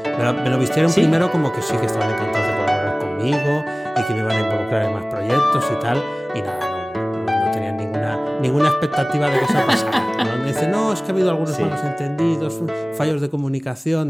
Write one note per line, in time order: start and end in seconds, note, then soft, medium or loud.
0.00 1.57 A3 medium
0.00 1.22 A4 medium
0.00 0.30 E5 medium
0.00 0.20 F#5 medium
0.05 1.41 D3 medium
0.05 1.32 A4 medium
0.13 0.45 C#5 medium
0.22 0.52 D5 medium
0.30 0.62 E5 medium
0.37 0.70 F#5 medium
0.46 0.76 C#5 medium
0.54 0.85 D5 medium
0.63 0.96 E5 medium
0.70 1.27 D4 medium
0.70 1.03 F#5 medium
0.79 1.18 C#5 medium
0.88 1.11 D5 medium
0.96 2.00 E5 medium
1.03 1.67 F#5 medium
1.12 2.23 D5 medium
1.21 1.67 F#4 medium
1.21 2.41 C#5 medium
1.28 1.44 B4 medium
1.36 1.53 A4 medium
1.45 2.67 B4 medium
1.54 1.77 A4 medium
1.61 1.87 G4 medium
1.69 2.73 A2 medium
1.69 1.93 F#4 medium
1.78 3.09 A4 medium
1.87 2.11 G4 medium
1.95 2.17 F#4 medium
2.01 2.27 E4 medium
2.01 2.34 F#5 medium
2.11 2.49 G4 medium
2.19 4.19 A3 medium
2.19 2.43 F#4 medium
2.27 2.52 E4 medium
2.35 2.60 D4 medium
2.35 2.67 E5 medium
2.43 3.66 F#4 medium
2.53 2.86 E4 medium
2.60 3.00 D4 medium
2.67 4.04 D3 medium
2.67 3.32 F#5 loud
2.87 4.43 E4 medium
3.01 3.33 D4 medium
3.32 4.06 D4 medium
3.32 3.96 A5 medium
3.66 3.85 F#4 medium
3.85 5.31 F#4 medium
3.96 5.14 C#5 medium
3.96 4.28 F#5 medium
4.30 5.36 A2 medium
4.30 5.29 E5 medium
4.50 5.47 F#5 medium
4.83 6.83 A3 medium
4.83 5.86 E5 medium
5.16 6.48 A4 medium
5.30 6.67 D3 medium
5.30 5.62 D5 medium
5.49 7.06 E4 medium
5.62 5.96 D4 medium
5.62 5.93 C#5 medium
5.95 6.69 D4 medium
5.95 6.61 B4 medium
6.29 6.47 F#4 medium
6.47 7.94 F#4 medium
6.61 7.23 C#5 medium
6.61 7.77 C#5 medium
6.95 7.98 A2 medium
7.14 7.45 E5 medium
7.28 7.75 G5 medium
7.46 9.46 A3 medium
7.46 8.49 E5 medium
7.78 9.10 A4 medium
7.94 9.29 D3 medium
8.12 9.68 E4 medium
8.26 8.59 D4 medium
8.59 9.31 D4 medium
8.59 8.90 D5 medium
8.92 9.09 F#4 medium
8.92 9.26 F#5 medium
9.09 10.55 F#4 medium
9.25 9.33 B4 medium
9.25 10.40 C#5 medium
9.35 9.43 B4 medium
9.44 9.58 B4 medium
9.57 10.60 A2 medium
9.57 9.91 C#5 medium
9.76 10.72 F#5 medium
9.92 10.24 B4 medium
10.08 12.08 A3 medium
10.08 11.11 E5 medium
10.25 10.54 A4 medium
10.40 11.72 A4 medium
10.55 11.91 D3 medium
10.55 11.83 A4 medium
10.73 12.30 E4 medium
10.88 11.20 D4 medium
11.21 11.92 D4 medium
11.53 11.71 F#4 medium
11.71 13.11 F#4 medium
11.86 13.00 C#5 medium
12.18 13.11 A2 medium
12.68 13.11 A3 medium
12.68 13.11 E5 medium
13.02 13.11 A4 medium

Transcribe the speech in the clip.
Me, la, me lo vistieron ¿Sí? primero como que sí, que estaban encantados de colaborar conmigo y que me iban a involucrar en más proyectos y tal, y nada, no, no, no, no tenían ninguna, ninguna expectativa de que eso pasara. ¿no? Dice, no, es que ha habido algunos sí. malos entendidos, fallos de comunicación.